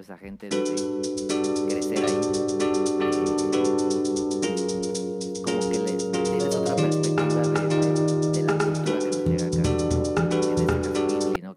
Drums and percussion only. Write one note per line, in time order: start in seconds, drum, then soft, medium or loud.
0.51 shaker medium
0.66 shaker soft
0.77 shaker medium
1.04 shaker medium
1.17 shaker soft
1.30 shaker medium
1.44 shaker medium
1.56 shaker medium
1.70 shaker soft
1.82 shaker medium
1.96 shaker medium
2.08 shaker medium
2.22 shaker medium
2.34 shaker medium
2.48 shaker medium
2.60 shaker medium
2.74 shaker soft
2.86 shaker medium
3.12 shaker medium
3.26 shaker soft
3.38 shaker medium
3.53 shaker medium
3.65 shaker medium
3.78 shaker soft
3.91 shaker medium
4.05 shaker medium
4.16 shaker medium
4.31 shaker medium
4.43 shaker medium
4.57 shaker medium
4.69 shaker medium
4.83 shaker medium
4.95 shaker medium
5.21 shaker medium
5.35 shaker soft
5.47 shaker medium
5.61 shaker medium
5.73 shaker medium
5.87 shaker medium
5.99 shaker medium
6.14 shaker medium
6.25 shaker medium
6.40 shaker medium
6.51 shaker medium
6.66 shaker medium
6.78 shaker medium
6.92 shaker medium
7.04 shaker medium
7.18 cross-stick medium
7.18 shaker soft
7.30 shaker medium
7.44 shaker soft
7.56 cross-stick medium
7.56 shaker medium
7.70 shaker medium
7.82 shaker medium
7.96 shaker medium
8.08 shaker medium
8.22 shaker medium
8.34 shaker medium
8.49 cross-stick medium
8.49 shaker medium
8.60 cross-stick medium
8.60 shaker medium
8.75 shaker medium
8.86 shaker medium
9.00 shaker soft
9.12 shaker medium
9.26 high conga medium
9.39 shaker medium
9.52 high conga medium
9.52 shaker soft
9.64 low conga medium
9.64 shaker medium
9.79 high conga soft
9.79 shaker medium
9.91 low conga medium
9.91 shaker medium
10.05 shaker medium
10.17 cross-stick medium
10.17 high conga medium
10.17 shaker medium
10.31 shaker medium
10.42 shaker medium
10.57 high conga medium
10.57 shaker medium
10.69 cross-stick loud
10.69 low conga medium
10.69 shaker medium
10.83 shaker medium
10.95 shaker medium
11.09 shaker medium
11.21 shaker medium